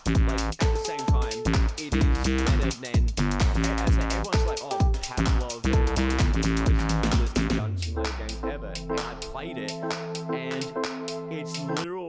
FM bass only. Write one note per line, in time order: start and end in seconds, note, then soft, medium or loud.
0.06 0.13 A1 loud
0.15 0.50 A1 loud
1.45 1.66 A1 loud
1.92 2.23 C2 loud
2.24 2.46 C2 loud
2.48 2.59 G1 loud
2.62 2.69 A1 medium
3.17 3.52 G1 loud
3.55 3.86 A1 loud
3.87 4.22 A1 loud
5.17 5.38 A1 loud
5.64 5.95 C2 loud
5.96 6.18 C2 loud
6.20 6.31 G1 loud
6.34 6.41 A1 loud
6.43 6.65 A1 loud
6.66 7.11 A1 loud
7.36 7.48 A1 loud
7.50 7.58 A1 loud